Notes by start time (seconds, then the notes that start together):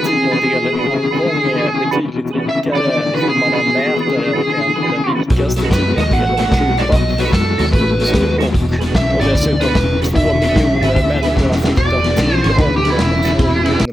0.06 E2 C#3 G#4
0.31 E2 C#3 E3 D4 F#4 G#4 B4
0.47 E2 B2
0.70 E2 B2 G#4 B4
0.79 E3 D4 F#4 G#4 B4
0.86 E2 C#3
1.11 E2 C#3 E3 D4 F#4 G#4 B4
1.26 E2 D3
1.51 E2 D3 G#4 B4
1.58 E3 D4 F#4 G#4 C#5
1.67 E2 C#3
1.91 E2 C#3 E3 D4 F#4 G#4 B4
2.08 E2 B2
2.31 E2 B2 G#4 B4
2.38 E3 D4 F#4 G#4 B4
2.47 E2 C#3 E5
2.72 E2 C#3 E3 D4 F#4 G#4 B4 D5
2.87 E2 D3
3.12 E2 D3 G#4 B4
3.19 E3 D4 F#4 G#4 B4
3.28 E2 C#3 G#4
3.52 E2 E3 D4 F#4 G#4 B4
3.56 C#3
3.68 E2 B2
3.93 E2 B2 G#4 B4
4.00 E3 D4 F#4 G#4 B4
4.10 E2 C#3
4.33 E2 C#3 E3 D4 F#4 G#4 B4
4.49 E2 D3
4.74 E2 D3 G#4 B4
4.82 E3 D4 F#4 G#4 B4
4.89 E2 C#3
5.15 E2 C#3 E3 D4 F#4 G#4 B4
5.30 B1 B2 F#3, kick, closed hi-hat
5.56 B2 F#3 A4 C#5, snare, closed hi-hat
5.64 D#4 F#4 A4 B4
5.70 F#2 B2 G#3 B4, kick, snare, closed hi-hat
5.96 D#2 B2 G#3 D#4 F#4 A4 D#5, snare, closed hi-hat
6.11 A1 B2 A3 F#5, kick, closed hi-hat
6.37 B2 A3 A4 C#5 F#5, snare, closed hi-hat
6.45 D#4 F#4 A4 C#5
6.52 B1 B2 G#3, kick, snare, closed hi-hat
6.77 B2 G#3 D#4 F#4 A4 C#5 D5, snare, closed hi-hat
6.92 B1 B2 F#3 D#5, kick, closed hi-hat
7.17 B2 F#3 A4 B4 C#5, snare, closed hi-hat
7.25 D#4 F#4 A4 C#5
7.32 F#2 B2 G#3 A4, kick, snare, closed hi-hat
7.58 D#2 B2 G#3 D#4 F#4 A4 C#5, snare, closed hi-hat
7.72 A1 B2 A3 B4, kick, closed hi-hat
7.97 B2 A3 A4 C#5, snare, closed hi-hat
8.07 D#4 F#4 A4 C#5
8.13 D#2 B2 G#3, kick, snare, closed hi-hat
8.38 B2 G#3 D#4 F#4 A4 C#5, snare, closed hi-hat
8.53 E1 E2 B2, kick, closed hi-hat
8.78 E2 B2 G#4 B4, snare, closed hi-hat
8.86 D4 F#4 G#4 B4
8.94 B1 E2 C#3 E5, kick, snare, closed hi-hat
9.20 G#1 E2 C#3 D4 F#4 G#4 C#5 D5, snare, closed hi-hat
9.35 D2 E2 D3, kick, closed hi-hat
9.59 E2 D3 G#4 B4, snare, closed hi-hat
9.68 D4 F#4 G#4 B4
9.74 E1 E2 C#3, kick, snare, closed hi-hat
10.00 E2 C#3 D4 F#4 G#4 B4, snare, closed hi-hat
10.15 E1 E2 B2 E5, kick, closed hi-hat
10.40 E2 B2 G#4 B4, snare, closed hi-hat
10.49 D4 F#4 G#4 B4
10.55 B1 E2 C#3, kick, snare, closed hi-hat
10.81 G#1 E2 C#3 D4 F#4 G#4 B4, snare, closed hi-hat
10.95 D2 E2 D3, kick, closed hi-hat
11.21 E2 D3 G#4 B4 B5, snare, closed hi-hat
11.28 D4 F#4 G#4 B4 G#5
11.35 E1 E2 C#3 F#5, kick, snare
11.52 snare
11.60 E2 C#3 D4 F#4 G#4 B4 E5
11.64 snare
11.76 E1 E2 B2 D5, kick, snare, ride
12.00 E2 B2 G#4 B4
12.04 snare, ride
12.10 D4 F#4 G#4 B4
12.17 B1 E2 C#3, snare, ride
12.37 C5
12.41 G#1 E2 C#3 D4 F#4 G#4 C#5, snare, ride
12.57 D2 E2 D3 B4, kick, snare, ride
12.76 G4
12.82 E2 D3 G#4 B4, snare, ride
12.90 D4 E4 F#4 G#4 B4
12.98 E1 E2 C#3, snare, ride
13.03 E4
13.24 E2 C#3 D4 F#4 G#4 B4, snare, ride
13.38 E1 E2 B2, kick, snare, ride
13.63 E2 B2 G#4 B4, snare, ride
13.70 D4 F#4 G#4 B4
13.79 B1 E2 C#3, snare, ride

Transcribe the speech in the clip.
tiondelen i Hongkong är betydligt rikare hur man än mäter än, än den rikaste tiondelen i Kuba. Så, så, och, och dessutom två miljoner människor har flyttat till Hongkong och två miljoner